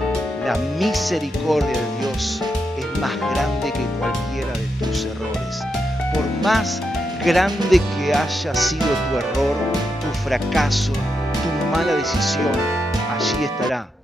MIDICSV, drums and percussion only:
0, 0, Header, 1, 2, 480
1, 0, Start_track
1, 0, Key_signature, 1, "major"
1, 0, Tempo, 399734
1, 1613, Time_signature, 4, 2, 24, 8
1, 16462, End_track
2, 0, Start_track
2, 0, Title_t, "Drums"
2, 174, Note_on_c, 9, 44, 66
2, 174, Note_on_c, 9, 51, 75
2, 175, Note_on_c, 9, 36, 26
2, 294, Note_off_c, 9, 44, 0
2, 294, Note_off_c, 9, 51, 0
2, 295, Note_off_c, 9, 36, 0
2, 654, Note_on_c, 9, 36, 23
2, 656, Note_on_c, 9, 51, 74
2, 774, Note_off_c, 9, 36, 0
2, 776, Note_off_c, 9, 51, 0
2, 973, Note_on_c, 9, 38, 51
2, 1093, Note_off_c, 9, 38, 0
2, 1129, Note_on_c, 9, 44, 64
2, 1129, Note_on_c, 9, 51, 86
2, 1133, Note_on_c, 9, 36, 29
2, 1250, Note_off_c, 9, 44, 0
2, 1250, Note_off_c, 9, 51, 0
2, 1253, Note_off_c, 9, 36, 0
2, 1447, Note_on_c, 9, 51, 49
2, 1567, Note_off_c, 9, 51, 0
2, 1608, Note_on_c, 9, 51, 72
2, 1612, Note_on_c, 9, 36, 19
2, 1728, Note_off_c, 9, 51, 0
2, 1732, Note_off_c, 9, 36, 0
2, 1927, Note_on_c, 9, 51, 56
2, 1932, Note_on_c, 9, 36, 64
2, 2047, Note_off_c, 9, 51, 0
2, 2052, Note_off_c, 9, 36, 0
2, 2091, Note_on_c, 9, 44, 71
2, 2091, Note_on_c, 9, 51, 86
2, 2094, Note_on_c, 9, 36, 28
2, 2211, Note_off_c, 9, 44, 0
2, 2211, Note_off_c, 9, 51, 0
2, 2214, Note_off_c, 9, 36, 0
2, 2408, Note_on_c, 9, 38, 54
2, 2528, Note_off_c, 9, 38, 0
2, 2566, Note_on_c, 9, 51, 72
2, 2572, Note_on_c, 9, 36, 28
2, 2686, Note_off_c, 9, 51, 0
2, 2692, Note_off_c, 9, 36, 0
2, 2731, Note_on_c, 9, 38, 35
2, 2851, Note_off_c, 9, 38, 0
2, 2891, Note_on_c, 9, 38, 58
2, 3011, Note_off_c, 9, 38, 0
2, 3057, Note_on_c, 9, 44, 57
2, 3057, Note_on_c, 9, 51, 81
2, 3058, Note_on_c, 9, 36, 24
2, 3177, Note_off_c, 9, 44, 0
2, 3177, Note_off_c, 9, 51, 0
2, 3178, Note_off_c, 9, 36, 0
2, 3379, Note_on_c, 9, 51, 46
2, 3499, Note_off_c, 9, 51, 0
2, 3541, Note_on_c, 9, 36, 23
2, 3541, Note_on_c, 9, 51, 80
2, 3661, Note_off_c, 9, 36, 0
2, 3661, Note_off_c, 9, 51, 0
2, 4021, Note_on_c, 9, 36, 21
2, 4022, Note_on_c, 9, 44, 59
2, 4022, Note_on_c, 9, 51, 80
2, 4141, Note_off_c, 9, 36, 0
2, 4142, Note_off_c, 9, 44, 0
2, 4142, Note_off_c, 9, 51, 0
2, 4340, Note_on_c, 9, 51, 52
2, 4460, Note_off_c, 9, 51, 0
2, 4500, Note_on_c, 9, 51, 71
2, 4503, Note_on_c, 9, 36, 24
2, 4620, Note_off_c, 9, 51, 0
2, 4623, Note_off_c, 9, 36, 0
2, 4975, Note_on_c, 9, 44, 64
2, 4975, Note_on_c, 9, 51, 79
2, 4979, Note_on_c, 9, 36, 26
2, 5095, Note_off_c, 9, 44, 0
2, 5095, Note_off_c, 9, 51, 0
2, 5100, Note_off_c, 9, 36, 0
2, 5305, Note_on_c, 9, 51, 50
2, 5425, Note_off_c, 9, 51, 0
2, 5459, Note_on_c, 9, 51, 82
2, 5460, Note_on_c, 9, 36, 25
2, 5579, Note_off_c, 9, 51, 0
2, 5580, Note_off_c, 9, 36, 0
2, 5784, Note_on_c, 9, 38, 52
2, 5905, Note_off_c, 9, 38, 0
2, 5939, Note_on_c, 9, 44, 58
2, 5939, Note_on_c, 9, 51, 80
2, 5940, Note_on_c, 9, 36, 25
2, 6059, Note_off_c, 9, 44, 0
2, 6059, Note_off_c, 9, 51, 0
2, 6060, Note_off_c, 9, 36, 0
2, 6412, Note_on_c, 9, 51, 75
2, 6416, Note_on_c, 9, 36, 23
2, 6532, Note_off_c, 9, 51, 0
2, 6536, Note_off_c, 9, 36, 0
2, 6891, Note_on_c, 9, 44, 68
2, 6891, Note_on_c, 9, 51, 85
2, 6895, Note_on_c, 9, 36, 20
2, 7011, Note_off_c, 9, 44, 0
2, 7011, Note_off_c, 9, 51, 0
2, 7015, Note_off_c, 9, 36, 0
2, 7214, Note_on_c, 9, 51, 45
2, 7334, Note_off_c, 9, 51, 0
2, 7376, Note_on_c, 9, 36, 21
2, 7377, Note_on_c, 9, 51, 78
2, 7496, Note_off_c, 9, 36, 0
2, 7497, Note_off_c, 9, 51, 0
2, 7705, Note_on_c, 9, 38, 70
2, 7825, Note_off_c, 9, 38, 0
2, 7858, Note_on_c, 9, 36, 32
2, 7858, Note_on_c, 9, 44, 72
2, 7858, Note_on_c, 9, 51, 84
2, 7978, Note_off_c, 9, 36, 0
2, 7978, Note_off_c, 9, 44, 0
2, 7978, Note_off_c, 9, 51, 0
2, 8183, Note_on_c, 9, 51, 55
2, 8303, Note_off_c, 9, 51, 0
2, 8338, Note_on_c, 9, 36, 26
2, 8338, Note_on_c, 9, 51, 72
2, 8458, Note_off_c, 9, 36, 0
2, 8458, Note_off_c, 9, 51, 0
2, 8500, Note_on_c, 9, 38, 33
2, 8620, Note_off_c, 9, 38, 0
2, 8658, Note_on_c, 9, 38, 58
2, 8778, Note_off_c, 9, 38, 0
2, 8807, Note_on_c, 9, 44, 67
2, 8927, Note_off_c, 9, 44, 0
2, 8965, Note_on_c, 9, 38, 76
2, 9085, Note_off_c, 9, 38, 0
2, 9122, Note_on_c, 9, 38, 90
2, 9243, Note_off_c, 9, 38, 0
2, 9292, Note_on_c, 9, 49, 98
2, 9294, Note_on_c, 9, 36, 89
2, 9412, Note_off_c, 9, 49, 0
2, 9414, Note_off_c, 9, 36, 0
2, 9771, Note_on_c, 9, 44, 59
2, 9771, Note_on_c, 9, 51, 83
2, 9772, Note_on_c, 9, 38, 79
2, 9777, Note_on_c, 9, 36, 21
2, 9891, Note_off_c, 9, 44, 0
2, 9891, Note_off_c, 9, 51, 0
2, 9892, Note_off_c, 9, 38, 0
2, 9897, Note_off_c, 9, 36, 0
2, 10256, Note_on_c, 9, 36, 31
2, 10256, Note_on_c, 9, 51, 75
2, 10376, Note_off_c, 9, 36, 0
2, 10376, Note_off_c, 9, 51, 0
2, 10572, Note_on_c, 9, 51, 81
2, 10573, Note_on_c, 9, 38, 115
2, 10692, Note_off_c, 9, 51, 0
2, 10693, Note_off_c, 9, 38, 0
2, 10738, Note_on_c, 9, 44, 63
2, 10858, Note_off_c, 9, 44, 0
2, 11054, Note_on_c, 9, 51, 49
2, 11174, Note_off_c, 9, 51, 0
2, 11217, Note_on_c, 9, 36, 21
2, 11222, Note_on_c, 9, 51, 83
2, 11337, Note_off_c, 9, 36, 0
2, 11342, Note_off_c, 9, 51, 0
2, 11696, Note_on_c, 9, 36, 20
2, 11696, Note_on_c, 9, 44, 64
2, 11696, Note_on_c, 9, 51, 86
2, 11697, Note_on_c, 9, 38, 90
2, 11816, Note_off_c, 9, 36, 0
2, 11816, Note_off_c, 9, 44, 0
2, 11816, Note_off_c, 9, 51, 0
2, 11817, Note_off_c, 9, 38, 0
2, 12020, Note_on_c, 9, 51, 58
2, 12140, Note_off_c, 9, 51, 0
2, 12178, Note_on_c, 9, 51, 69
2, 12179, Note_on_c, 9, 36, 31
2, 12298, Note_off_c, 9, 51, 0
2, 12299, Note_off_c, 9, 36, 0
2, 12507, Note_on_c, 9, 51, 65
2, 12627, Note_off_c, 9, 51, 0
2, 12660, Note_on_c, 9, 36, 28
2, 12663, Note_on_c, 9, 44, 58
2, 12663, Note_on_c, 9, 51, 79
2, 12664, Note_on_c, 9, 38, 84
2, 12780, Note_off_c, 9, 36, 0
2, 12783, Note_off_c, 9, 44, 0
2, 12783, Note_off_c, 9, 51, 0
2, 12784, Note_off_c, 9, 38, 0
2, 12981, Note_on_c, 9, 51, 50
2, 13101, Note_off_c, 9, 51, 0
2, 13138, Note_on_c, 9, 51, 77
2, 13139, Note_on_c, 9, 36, 29
2, 13258, Note_off_c, 9, 51, 0
2, 13259, Note_off_c, 9, 36, 0
2, 13618, Note_on_c, 9, 36, 25
2, 13618, Note_on_c, 9, 44, 65
2, 13618, Note_on_c, 9, 51, 85
2, 13619, Note_on_c, 9, 38, 79
2, 13738, Note_off_c, 9, 36, 0
2, 13738, Note_off_c, 9, 44, 0
2, 13738, Note_off_c, 9, 51, 0
2, 13739, Note_off_c, 9, 38, 0
2, 13940, Note_on_c, 9, 51, 51
2, 14060, Note_off_c, 9, 51, 0
2, 14100, Note_on_c, 9, 36, 27
2, 14104, Note_on_c, 9, 51, 79
2, 14220, Note_off_c, 9, 36, 0
2, 14224, Note_off_c, 9, 51, 0
2, 14577, Note_on_c, 9, 36, 28
2, 14579, Note_on_c, 9, 44, 56
2, 14579, Note_on_c, 9, 51, 79
2, 14580, Note_on_c, 9, 38, 81
2, 14697, Note_off_c, 9, 36, 0
2, 14699, Note_off_c, 9, 44, 0
2, 14699, Note_off_c, 9, 51, 0
2, 14700, Note_off_c, 9, 38, 0
2, 15053, Note_on_c, 9, 51, 74
2, 15054, Note_on_c, 9, 36, 20
2, 15173, Note_off_c, 9, 51, 0
2, 15174, Note_off_c, 9, 36, 0
2, 15533, Note_on_c, 9, 44, 59
2, 15533, Note_on_c, 9, 51, 81
2, 15535, Note_on_c, 9, 36, 24
2, 15535, Note_on_c, 9, 38, 81
2, 15653, Note_off_c, 9, 44, 0
2, 15653, Note_off_c, 9, 51, 0
2, 15655, Note_off_c, 9, 36, 0
2, 15655, Note_off_c, 9, 38, 0
2, 16015, Note_on_c, 9, 36, 26
2, 16019, Note_on_c, 9, 51, 79
2, 16135, Note_off_c, 9, 36, 0
2, 16139, Note_off_c, 9, 51, 0
2, 16344, Note_on_c, 9, 38, 60
2, 16462, Note_off_c, 9, 38, 0
2, 16462, End_track
0, 0, End_of_file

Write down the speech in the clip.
La misericordia de Dios es más grande que cualquiera de tus errores. Por más grande que haya sido tu error, tu fracaso, tu mala decisión, allí estará